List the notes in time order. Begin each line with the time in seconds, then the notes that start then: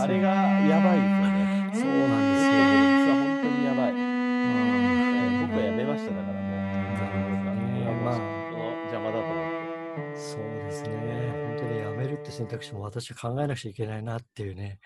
Already playing: G3
1.82 C#4
3.43 B3
3.94 B3
5.51 A3
6.07 G2 G3
7.87 E3
8.57 E3
9.96 D3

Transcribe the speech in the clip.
あれがやばいですよね。そうなんネですよ。ットフリックスは本当にやばい。うんえー僕はやめました、だからもう、ネットフリックスは。なるほどねまあ仕事の邪魔だと思って。そうですね。ええ本当にやめるって選択肢も私は考えなくちゃいけないなっていうね。